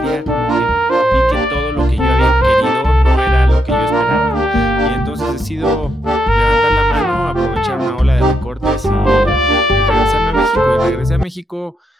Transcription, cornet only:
0.28 A4
0.50 A#4
0.90 C5
1.32 D5
1.99 A4
2.19 A#4
2.41 C5
2.62 A4
2.84 A4
3.04 A4
3.17 G4
3.72 A4
3.93 A#4
4.34 G4
6.05 A4
6.28 A#4
6.92 F4
7.34 G4
7.56 A4
9.05 C5
9.26 D5
9.89 A4
10.32 A#4
10.56 C5

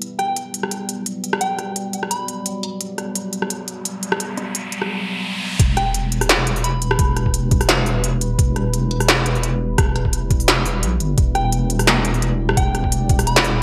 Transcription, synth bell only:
0.19 G5
0.28 G5
1.41 G5
2.11 B5
5.77 G5
5.86 G5
6.64 B5
11.35 G5
11.45 G5
12.57 G5
13.27 B5

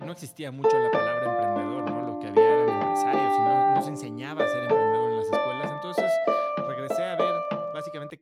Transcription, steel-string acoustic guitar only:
0.00 G2
0.64 A4
0.93 G2 D5
1.25 F4
1.56 D4
1.86 G2
2.36 A4
2.49 D4
2.68 G4
2.81 G2
3.13 G4
3.46 D4
3.77 G2
4.40 D5
4.70 G2 A4
5.33 D5
5.64 G2
5.98 E5
6.27 D5
6.57 G2
6.90 E5
7.19 D5
7.51 G2

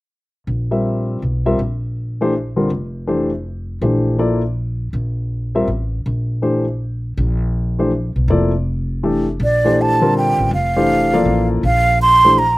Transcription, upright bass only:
0.47 A#1
1.22 B1
1.59 A#1
2.70 F1
3.81 A#1
4.93 A#1
5.67 A1
6.06 A#1
7.17 A#1
8.16 B1
8.28 F1
9.40 A#1
10.38 A1
10.51 F1
11.25 A1
11.63 A#1

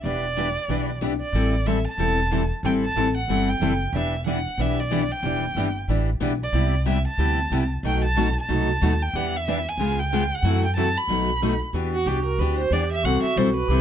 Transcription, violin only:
0.05 D5
1.21 D5
1.66 E5
1.88 A5
2.65 G5
2.84 A5
3.17 F#5
3.49 G5
3.95 E5
4.27 F#5
4.61 E5
4.80 D5
5.12 G5
6.43 D5
6.89 E5
7.08 A5
7.86 G5
8.04 A5
8.41 A5
9.02 G5
9.16 F#5
9.36 E5
9.69 G#5
9.99 G5
10.35 F#5
10.65 G5
10.77 A5
10.98 B5
11.95 F#4
12.07 G4
12.25 A#4
12.39 B4
12.59 C5
12.72 D5
12.92 E5
13.05 F#5
13.23 E5
13.37 C5
13.56 B4

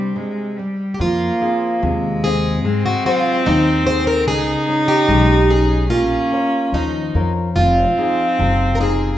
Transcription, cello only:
Already playing: G3
0.16 G#3
0.57 G3
1.00 A#3
1.83 G#3
2.65 C4
4.26 D#4
5.90 C#4
7.56 C4

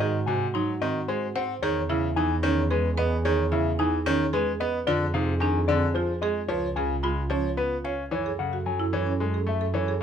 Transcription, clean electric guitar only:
0.00 D#5
0.26 G#5
0.54 C6
0.82 D#5
1.08 C5
1.36 F#5
1.62 C#5
1.90 E5
2.16 G#5
2.43 C#5
2.71 B4
2.99 D#5
3.25 C#5
3.53 E5
3.80 G#5
4.07 C#5
4.34 B4
4.60 D#5
4.87 D5
5.14 F5
5.41 G#5
5.68 D5
5.94 C5
6.22 D#5
6.48 C#5
6.76 G#5
7.03 B5
7.31 C#5
7.57 B4
7.85 F5
8.12 C#5
8.39 F#5
8.66 G#5
8.94 C#5
9.21 A4
9.49 E5
9.75 C#5

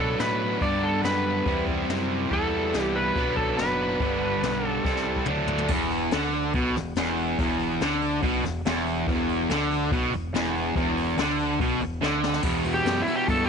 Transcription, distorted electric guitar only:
Already playing: B2 F#3 B3 D4
0.60 G2 D3 G3 B3 D4
1.46 C3 G3 C4 E4
2.30 E3 G3 B3 E4
3.16 B2 F#3 B3 D4
4.00 G2 D3 G3 B3 D4
4.84 C3 G3 C4 E4
5.27 D3 F#3 A3 D4
5.71 E2
6.13 D3
6.55 B2
6.76 E2
6.97 E2
7.39 E2
7.81 D3
8.23 B2
8.44 E2
8.66 E2
9.08 E2
9.50 D3
9.92 B2
10.13 E2
10.34 E2
10.76 E2
11.18 D3
11.61 B2
11.81 E2
12.01 D3
12.44 E2 B2
12.65 E2 B2
12.85 E2 B2
13.07 E2 B2
13.28 E2 B2

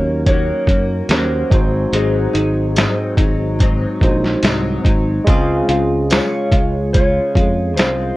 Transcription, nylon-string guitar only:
Already playing: A#3 C#4 F#4
0.26 D#3 A#3 C#4 F#4
0.68 A#3 C#4 F#4
1.10 D#3 A#3 C#4 F#4
1.51 C4 D#4
1.55 F#3
1.93 G#2 F#3 C4 D#4
2.33 C4 D#4
2.37 F#3
2.76 G#2 F#3 C4 D#4
3.17 F#3 C4 D#4
3.59 G#2 F#3 C4
3.63 D#4
4.01 F#3 C4 D#4
4.42 G#2 F#3 C4 D#4
4.84 F#3 C4 D#4
5.26 C#3 G#3 C4 F4
5.68 G#3 C4 F4
6.10 C#3 G#3 F4
6.51 F4
6.55 G#3
6.93 C#3 G#3
6.97 F4
7.35 F4
7.39 G#3
7.78 G#3 C4 F4

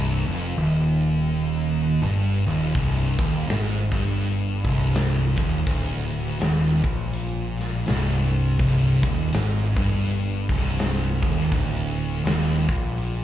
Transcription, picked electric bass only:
Already playing: C1
0.27 F1
0.57 D#1
2.02 G1
2.46 D#1
2.75 C1
3.19 D#1
3.48 G#1
3.92 G1
4.64 C1
5.38 D#1
5.67 D1
6.40 D#1
6.84 A#1
7.87 C1
8.59 C1
9.03 D#1
9.33 G#1
9.77 G1
10.50 C1
11.23 D#1
11.52 D1
12.24 D#1
12.69 A#1

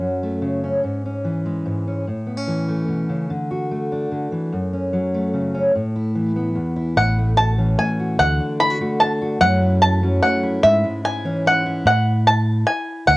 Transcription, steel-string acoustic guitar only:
Already playing: F#2 C#4
0.01 F#3
0.23 A3
0.42 C#3
0.64 C#4
0.84 G#2
1.06 C#4
1.24 E3
1.46 G#3
1.66 G#2
1.87 C#4
2.07 A2
2.27 B3
2.37 C#4
2.47 E3
2.68 A3
2.88 B2
3.09 C#3
3.30 D3
3.51 F#4
3.71 A3
3.92 D4
4.12 D3
4.32 E3
4.52 F#2
4.73 C#4
4.93 F#3
5.14 A3
5.34 C#3
5.54 C#4
5.75 A2
5.96 E4
6.15 E3
6.36 B3
6.55 E2
6.76 E4
6.96 A2
7.18 A3
7.37 F#4
7.58 E3 C#4
7.80 A3
8.00 F#4
8.19 D3
8.40 D4
8.60 E4
8.70 F#4
8.80 A3 F#4
9.02 D4
9.22 F#4
9.40 F#2 F#3 A3 C#4 E4
9.62 A3
9.83 E4
10.03 F#3 C#4
10.23 A3
10.43 E4
10.63 G#2
10.84 G#3
11.04 E4
11.25 E3 C#4
11.46 G#3
11.66 E4

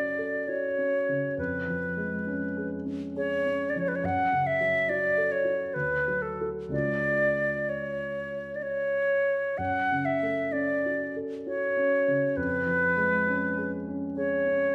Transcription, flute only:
Already playing: D5
0.48 C#5
1.38 B4
3.17 C#5
3.70 D5
3.79 C#5
3.88 B4
3.96 C#5
4.05 F#5
4.47 E5
4.89 D5
5.32 C#5
5.74 B4
6.22 A4
6.73 D5
7.69 C#5
8.56 D5
8.63 C#5
9.58 F#5
10.05 E5
10.52 D5
11.47 C#5
12.37 B4
14.16 C#5

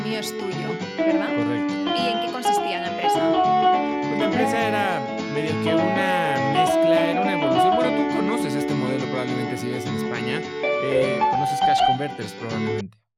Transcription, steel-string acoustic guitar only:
Already playing: D3 A3 D4 F#4
0.10 D4 F#4 A4
0.22 A3 D4 F#4 A4
0.39 D4 F#4 A4
0.51 D3 A3 D4 F#4 A4
0.68 D4 F#4 A4
0.79 G3 D4 G4 B4
0.97 D4 G4 B4
1.09 G3 D4 G4 B4
1.27 D4 G4 B4
1.38 G3 D4 G4 B4
1.56 D4 G4 B4
1.68 G3 D4 G4 B4
1.86 D4 G4 B4
1.98 G#3 D4 F4 B4
2.14 D4 F4 B4
2.27 G#3 D4 F4 B4
2.44 D4 F4 B4
2.56 G#3 D4 F4 B4
2.73 D4 F4 B4
2.85 G#3 D4 F4 B4
3.01 D4 F4 B4
3.13 D3 A3 D4 F#4 A4
3.31 D4 F#4 A4
3.44 D3 A3 D4 F#4 A4
3.60 D4 F#4 A4
3.72 A3 D4 F#4 A4
3.89 D4 F#4 A4
4.02 D3 A3 D4 F#4 A4
4.19 D4 F#4 A4
4.31 A2 E3 A3 C#4 E4 A4
4.48 A3 C#4 E4 A4
4.60 A2 E3 A3 C#4 E4 A4
4.76 A3 C#4 E4 A4
4.88 A3 C#4 E4 A4
5.05 A3 C#4 E4 A4
5.17 A2 E3 A3 C#4 E4 A4
5.35 A3 C#4 E4 A4
5.47 A2 E3 A3 C#4 E4 A4
5.65 A3 C#4 E4 A4
5.77 A2 E3 A3 C#4 E4 A4
5.94 A3 C#4 E4 A4
6.06 A3 C#4 E4 A4
6.24 A3 C#4 E4 A4
6.35 A2 E3 A3 C#4 E4 A4
6.53 A3 C#4 E4 A4
6.65 G3 D4 G4 B4
6.81 D4 G4 B4
6.93 G3 D4 G4 B4
7.09 D4 G4 B4
7.22 G3 D4 G4 B4
7.38 D4 G4 B4
7.51 G3 D4 G4 B4
7.68 D4 G4 B4
7.80 D3 A3 D4 F#4 A4
7.97 D4 F#4 A4
8.09 D3 A3 D4 F#4 A4
8.27 D4 F#4 A4
8.39 A3 D4 F#4 A4
8.56 D4 F#4 A4
8.68 D3 A3 D4 F#4 A4
8.86 D4 F#4 A4
8.98 D3 A3 D4 F#4 A4
9.15 D4 F#4 A4
9.27 D3 A3 D4 F#4 A4
9.44 D4 F#4 A4
9.57 A3 D4 F#4 A4
9.73 D4 F#4 A4
9.85 D3 A3 D4 F#4 A4
10.03 D4 F#4 A4
10.14 D3 A3 D4 F#4 A4
10.32 D4 F#4 A4
10.43 D3 A3 D4 F#4 A4
10.60 D4 F#4 A4
10.72 A3 D4 F#4 A4
10.89 D4 F#4 A4
11.01 D3 A3 D4 F#4 A4
11.19 D4 F#4 A4
11.31 G3 D4 G4 B4
11.49 D4 G4 B4
11.61 G3 D4 G4 B4
11.79 D4 G4 B4
11.91 G3 D4 G4 B4
12.08 D4 G4 B4
12.21 G3 D4 G4 B4
12.38 D4 G4 B4
12.49 D3 A3 D4 F#4 A4
12.66 D4 F#4 A4

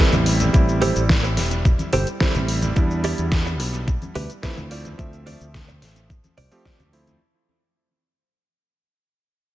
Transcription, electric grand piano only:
0.00 G3 C4 E4
0.53 G3 C4 E4
2.20 G3 C4 E4
2.76 G3 B3 D4 E4
4.42 F3 A3 C4 E4
4.98 F3 A3 C4 E5
6.51 F3 A3 C4 G4
6.93 F3 A3 C4 E4

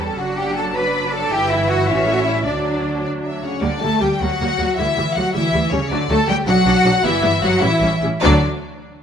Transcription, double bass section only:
Already playing: E2
0.19 F#1
1.32 G1
1.88 A1
2.46 D2
3.62 D2
3.82 D2
4.02 D2
4.21 D2
4.41 D2
4.59 D2
4.78 D2
4.97 D2
5.16 D2
5.34 D2
5.53 D2
5.72 D2
5.90 D2
6.09 D2
6.28 D2
6.47 B1
6.66 B1
6.84 B1
7.04 G1
7.23 G1
7.43 G1
7.62 A1
7.82 A1
8.03 A1
8.23 D2

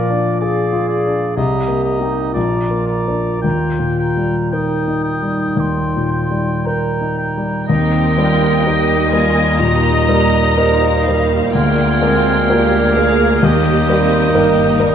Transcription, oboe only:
Already playing: D5
0.40 D5
0.89 D5
1.37 D#5
1.84 D#5
2.33 D5
2.86 D5
3.41 G5
3.99 G5
4.51 G5
5.04 G5
5.59 G5
6.11 G5
6.67 G5
7.18 G5
7.67 D#5
11.54 F5
13.44 D#5

